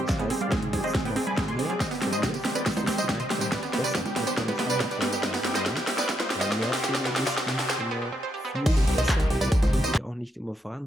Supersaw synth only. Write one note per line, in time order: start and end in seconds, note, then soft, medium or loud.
0.09 0.17 D5 medium
0.09 0.17 F5 loud
0.20 0.28 G#4 medium
0.31 0.39 G#4 medium
0.41 0.49 D5 medium
0.41 0.49 F5 loud
0.52 0.60 G#4 medium
0.63 0.71 G#4 medium
0.73 0.82 G#4 medium
0.84 0.92 C5 medium
0.84 0.92 D#5 medium
0.95 1.03 G#4 medium
1.05 1.14 B4 medium
1.05 1.14 G5 medium
1.16 1.24 G#4 medium
1.27 1.35 G#5 medium
1.27 1.35 B5 medium
1.38 1.46 G#4 medium
1.48 1.56 G#5 medium
1.48 1.56 C6 medium
1.59 1.67 G#4 medium
1.70 1.78 G#4 medium
1.80 1.89 C5 medium
1.80 1.89 D#5 loud
1.91 1.99 G4 medium
2.02 2.10 G4 medium
2.13 2.21 C5 medium
2.13 2.21 D#5 loud
2.24 2.32 G4 medium
2.34 2.42 G4 medium
2.45 2.53 G4 medium
2.55 2.64 B4 medium
2.55 2.63 D5 medium
2.66 2.74 G4 medium
2.77 2.85 D#4 medium
2.77 2.85 C5 medium
2.88 2.96 G4 medium
2.98 3.06 C5 medium
2.98 3.06 D#5 medium
3.09 3.17 G4 medium
3.20 3.28 C5 medium
3.20 3.28 D#5 medium
3.31 3.39 G4 medium
3.41 3.49 G4 medium
3.52 3.60 B4 medium
3.52 3.60 D5 loud
3.63 3.71 G4 medium
3.73 3.81 G4 medium
3.84 3.92 B4 medium
3.84 3.92 D5 loud
3.95 4.03 G4 medium
4.06 4.14 G4 medium
4.16 4.24 G4 medium
4.27 4.35 G4 medium
4.27 4.35 C5 medium
4.38 4.46 G4 medium
4.48 4.57 G4 medium
4.48 4.57 B4 medium
4.59 4.67 G4 medium
4.70 4.78 B4 medium
4.70 4.78 D5 medium
4.81 4.89 G4 medium
4.91 4.99 B4 medium
4.91 4.99 D5 medium
5.02 5.10 G4 medium
5.13 5.21 G4 medium
5.23 5.31 C5 medium
5.23 5.31 D#5 loud
5.34 5.42 G4 medium
5.45 5.53 G4 medium
5.55 5.64 C5 medium
5.55 5.64 D#5 medium
5.66 5.74 G4 medium
5.77 5.85 G4 medium
5.87 5.96 G4 medium
5.98 6.06 B4 medium
5.98 6.06 D5 medium
6.09 6.17 G4 medium
6.20 6.28 D#4 medium
6.20 6.28 C5 medium
6.30 6.38 G4 medium
6.41 6.49 C5 medium
6.41 6.49 D#5 loud
6.52 6.60 G4 medium
6.62 6.71 C5 medium
6.62 6.71 D#5 medium
6.73 6.81 G4 medium
6.84 6.92 G4 medium
6.94 7.03 F4 medium
6.94 7.03 D5 loud
7.05 7.14 D4 medium
7.16 7.24 D4 medium
7.27 7.35 F4 medium
7.27 7.35 D5 loud
7.37 7.46 D4 medium
7.48 7.56 D4 medium
7.59 7.67 D4 medium
7.69 7.78 G#4 medium
7.69 7.78 C5 medium
8.66 8.74 C5 medium
8.66 8.74 D#5 loud
8.77 8.85 G4 medium
8.88 8.96 G4 medium
8.98 9.06 C5 medium
8.98 9.06 D#5 loud
9.09 9.17 G4 medium
9.20 9.28 G4 medium
9.30 9.39 G4 medium
9.41 9.49 B4 medium
9.41 9.49 D5 medium
9.52 9.60 G4 medium
9.63 9.71 D#4 medium
9.63 9.71 C5 medium
9.73 9.81 G4 medium
9.84 9.92 C5 medium
9.84 9.92 D#5 medium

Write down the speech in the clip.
Das heißt, wenn du jetzt noch mehr trainierst, ist es vielleicht gar nicht besser, muss man jetzt auch mal fairerweise sagen, weil mehr Training ist nicht immer viel besser oder bringt dich auch nicht immer voran,